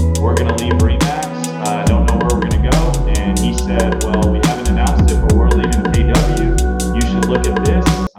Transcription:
0.00 1.00 E2 loud
0.00 1.83 E3 medium
0.00 1.88 B3 medium
0.00 1.83 C#4 medium
0.00 1.83 G#4 medium
0.00 1.88 B4 medium
0.15 closed hi-hat medium
0.37 cross-stick medium
0.37 closed hi-hat medium
0.49 cross-stick medium
0.58 closed hi-hat medium
0.71 cross-stick medium
0.80 kick medium
0.80 closed hi-hat medium
1.01 snare loud
1.01 closed hi-hat medium
1.01 swell medium
1.23 closed hi-hat medium
1.44 closed hi-hat medium
1.66 open hi-hat medium
1.87 2.50 B1 medium
1.87 8.07 D3 medium
1.87 8.07 F#3 medium
1.87 8.07 B3 medium
1.87 8.07 F#4 medium
1.87 kick loud
1.87 closed hi-hat medium
2.08 cross-stick medium
2.08 closed hi-hat medium
2.21 cross-stick medium
2.30 closed hi-hat medium
2.42 cross-stick medium
2.51 3.14 F#1 loud
2.51 kick medium
2.51 closed hi-hat medium
2.73 snare loud
2.73 closed hi-hat medium
2.94 closed hi-hat medium
3.15 4.42 B1 medium
3.15 closed hi-hat medium
3.37 open hi-hat medium
3.58 closed hi-hat medium
3.80 cross-stick medium
3.80 closed hi-hat medium
3.92 cross-stick medium
4.01 closed hi-hat medium
4.14 cross-stick medium
4.22 kick medium
4.22 closed hi-hat medium
4.44 snare loud
4.44 closed hi-hat medium
4.65 5.28 B1 loud
4.65 closed hi-hat medium
4.87 closed hi-hat medium
4.99 kick loud
5.08 open hi-hat medium
5.30 5.92 B1 loud
5.30 kick loud
5.30 closed hi-hat medium
5.51 cross-stick medium
5.51 closed hi-hat soft
5.64 cross-stick medium
5.73 closed hi-hat medium
5.85 cross-stick medium
5.94 6.57 F#1 loud
5.94 kick medium
5.94 closed hi-hat soft
6.15 snare loud
6.15 closed hi-hat medium
6.37 closed hi-hat medium
6.58 7.85 B1 loud
6.58 closed hi-hat medium
6.80 open hi-hat medium
7.01 closed hi-hat medium
7.23 cross-stick medium
7.23 closed hi-hat soft
7.35 cross-stick medium
7.44 closed hi-hat medium
7.57 cross-stick medium
7.65 kick medium
7.65 closed hi-hat soft
7.87 8.07 B1 loud
7.87 snare loud
7.87 closed hi-hat medium

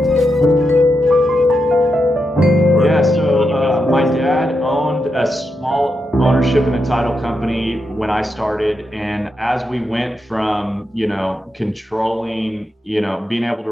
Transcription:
0.00 2.36 D2 soft
0.00 0.39 D3 soft
0.00 2.36 F3 soft
0.00 2.37 C4 soft
0.00 0.16 C5 medium
0.00 2.14 D5 soft
0.16 0.68 B4 medium
0.41 2.35 D3 soft
0.41 2.36 E3 soft
0.41 2.37 D4 soft
0.41 2.37 A4 soft
0.69 2.06 B4 medium
1.11 1.36 D6 soft
1.29 1.59 C6 soft
1.50 1.91 A5 soft
1.71 2.09 F5 soft
1.93 2.20 E5 soft
2.16 2.46 D5 soft
2.36 6.19 G2 soft
2.36 6.20 D3 soft
2.36 6.20 F3 soft
2.36 6.20 A3 soft
2.36 6.20 C5 soft
2.42 5.14 C5 medium
3.86 6.19 E3 soft
3.86 6.19 C4 soft
3.86 6.20 G4 soft
3.86 4.67 D5 soft
4.68 5.38 D5 soft
5.15 5.99 E5 soft
5.71 6.45 F5 soft
6.13 10.37 C2 medium
6.13 10.40 C3 soft
6.20 10.43 B3 soft
6.20 10.46 E4 soft
6.25 10.49 D5 medium

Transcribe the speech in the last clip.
Or- yeah, so uh, my dad owned a small ownership in a title company when I started, and as we went from you know controlling, you know, being able to